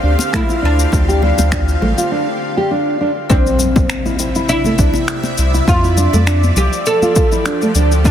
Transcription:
0.00 0.16 D2 loud
0.00 2.11 D3 medium
0.00 2.11 C4 medium
0.00 0.12 D4 medium
0.00 2.11 F4 medium
0.00 0.35 G4 loud
0.00 2.11 G4 medium
0.00 2.11 F5 medium
0.19 muted conga medium
0.19 cabasa medium
0.33 0.42 A3 loud
0.33 0.62 E4 medium
0.33 finger snap loud
0.33 kick loud
0.33 cabasa soft
0.49 0.61 F4 medium
0.49 muted conga medium
0.49 high conga soft
0.49 cabasa soft
0.62 0.86 D2 medium
0.62 0.78 D4 medium
0.62 2.08 D4 medium
0.79 cabasa medium
0.92 1.32 D2 loud
0.92 kick loud
0.92 muted conga soft
0.92 cabasa medium
1.08 1.21 G4 medium
1.08 cabasa soft
1.22 1.51 D4 medium
1.22 high conga medium
1.22 low conga medium
1.38 1.76 D2 loud
1.38 muted conga medium
1.38 low conga medium
1.38 cabasa medium
1.52 1.61 D4 medium
1.52 finger snap loud
1.52 kick medium
1.52 high conga medium
1.52 cabasa medium
1.68 cabasa soft
1.82 1.94 A1 medium
1.82 1.91 A3 medium
1.82 low conga medium
1.98 2.10 F4 medium
1.98 high conga soft
1.98 cabasa medium
2.11 2.27 D4 medium
2.57 2.69 G4 loud
2.71 2.99 D4 medium
3.01 3.10 D4 medium
3.29 5.67 C3 medium
3.29 4.52 C4 medium
3.29 3.46 D4 loud
3.29 kick loud
3.29 impact medium
3.29 high conga medium
3.29 cabasa soft
3.47 cabasa soft
3.54 6.63 E5 medium
3.59 low conga medium
3.59 cabasa medium
3.76 kick loud
3.76 muted conga medium
3.76 high conga medium
3.76 low conga medium
3.76 cabasa soft
3.90 finger snap loud
3.90 cabasa soft
4.06 4.18 E4 medium
4.06 high conga medium
4.06 cabasa soft
4.19 4.28 E4 medium
4.19 cabasa medium
4.35 4.48 E4 medium
4.35 8.11 D5 medium
4.35 cabasa soft
4.49 4.64 D4 medium
4.49 5.34 E4 loud
4.49 cabasa soft
4.64 4.73 A3 medium
4.64 high conga medium
4.64 cabasa soft
4.78 4.91 C2 loud
4.78 4.94 D4 medium
4.78 kick loud
4.78 cabasa medium
4.94 muted conga medium
4.94 high conga soft
4.94 cabasa soft
5.08 finger snap loud
5.08 cabasa soft
5.24 muted conga medium
5.24 cabasa soft
5.38 5.61 C2 medium
5.38 cabasa medium
5.54 5.66 E4 medium
5.54 cabasa soft
5.67 6.07 F2 medium
5.67 8.05 F3 medium
5.67 5.77 F4 medium
5.67 6.57 F4 medium
5.67 kick loud
5.67 high conga medium
5.67 cabasa soft
5.84 5.97 E4 medium
5.84 cabasa soft
5.97 6.13 D4 medium
5.97 low conga medium
5.97 cabasa medium
6.13 6.51 F2 loud
6.13 6.21 A3 medium
6.13 muted conga medium
6.13 high conga medium
6.13 low conga medium
6.13 cabasa soft
6.27 6.42 D4 loud
6.27 finger snap loud
6.27 cabasa soft
6.43 high conga medium
6.43 cabasa soft
6.56 6.69 C2 medium
6.56 6.86 G4 medium
6.56 low conga medium
6.56 cabasa medium
6.63 8.11 G4 medium
6.73 8.11 A4 medium
6.73 cabasa soft
6.86 7.72 A4 loud
6.86 cabasa soft
7.02 7.15 F4 medium
7.02 high conga medium
7.02 cabasa soft
7.16 7.25 F4 medium
7.16 kick loud
7.16 cabasa medium
7.32 7.45 E4 medium
7.32 cabasa soft
7.46 7.61 D4 medium
7.46 finger snap loud
7.46 cabasa soft
7.62 7.70 A3 medium
7.62 cabasa soft
7.75 8.11 D2 loud
7.75 7.91 D4 loud
7.75 cabasa medium
7.92 cabasa soft
8.04 8.11 D4 loud
8.04 kick loud
8.04 high conga medium
8.04 cabasa soft

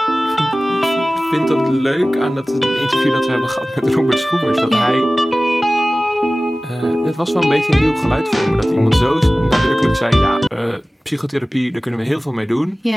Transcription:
0.00 0.37 A4 medium
0.08 0.32 C4 medium
0.08 0.32 E4 medium
0.08 0.32 A4 medium
0.38 0.53 A4 medium
0.53 1.01 B3 medium
0.53 1.01 D4 medium
0.53 1.01 G4 medium
0.53 0.84 G4 loud
0.83 1.69 E4 medium
1.43 1.75 B3 medium
1.43 1.75 D4 medium
1.43 1.75 G4 medium
2.03 2.27 B3 medium
2.03 2.27 D4 medium
2.03 2.27 G4 loud
2.48 2.72 B3 medium
2.48 2.72 D4 medium
2.48 2.72 G4 medium
2.63 2.92 B4 medium
2.93 3.41 C4 medium
2.93 3.41 E4 medium
2.93 3.41 G4 medium
2.93 3.79 C5 loud
3.83 4.15 C4 medium
3.83 4.15 E4 medium
3.83 4.15 G4 loud
4.13 4.55 D5 loud
4.43 4.67 C4 medium
4.43 4.67 E4 medium
4.43 4.67 A4 medium
4.58 4.63 E5 loud
4.73 5.15 D5 loud
4.88 5.03 C4 medium
4.88 5.02 E4 medium
4.88 5.03 G4 medium
5.03 5.99 B3 medium
5.03 5.99 E4 medium
5.03 5.99 G#4 medium
5.18 5.23 D5 medium
5.33 5.62 B4 loud
5.62 6.49 G#4 medium
6.23 6.55 B3 medium
6.23 6.55 E4 medium
6.23 6.55 G#4 medium
6.83 7.07 B3 medium
6.83 7.07 E4 medium
6.83 7.07 G#4 loud
7.28 7.52 B3 medium
7.28 7.52 E4 medium
7.28 7.52 G#4 medium
7.43 7.71 G#4 medium
7.72 7.85 A1 loud
7.72 8.21 C4 medium
7.72 8.21 E4 medium
7.72 8.34 A4 loud
7.72 8.21 A4 medium
7.72 kick loud
7.72 closed hi-hat medium
8.03 8.15 A1 medium
8.03 closed hi-hat medium
8.33 8.59 G4 loud
8.33 snare loud
8.33 closed hi-hat medium
8.48 8.60 A1 loud
8.62 8.95 C4 medium
8.62 8.95 E4 medium
8.62 8.95 A4 loud
8.62 closed hi-hat medium
8.77 8.90 A2 loud
8.92 9.04 A1 loud
8.92 9.52 B4 medium
8.92 kick medium
8.92 closed hi-hat medium
9.22 9.35 A1 medium
9.22 9.47 C4 medium
9.22 9.47 E4 medium
9.22 9.47 A4 medium
9.22 kick loud
9.22 closed hi-hat medium
9.37 9.50 A1 loud
9.52 9.64 A1 loud
9.52 10.09 C5 medium
9.52 snare loud
9.52 closed hi-hat medium
9.67 9.92 C4 medium
9.67 9.92 E4 medium
9.67 9.92 A4 medium
9.82 9.94 A1 loud
9.82 closed hi-hat medium
10.12 10.25 G1 loud
10.12 10.47 B3 medium
10.12 10.47 D4 medium
10.12 10.47 G4 medium
10.12 10.43 D5 loud
10.12 kick loud
10.12 closed hi-hat medium
10.42 10.47 G1 loud
10.42 10.47 B4 medium
10.42 closed hi-hat medium

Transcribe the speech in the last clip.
vind, vind dat leuk aan dat interview dat we hebben gehad met Robert Schroevers. Dat Ja. hij. eh, het was wel een beetje een nieuw geluid voor me. Dat iemand zo nadrukkelijk zei: Ja, eh, psychotherapie, daar kunnen we heel veel mee doen.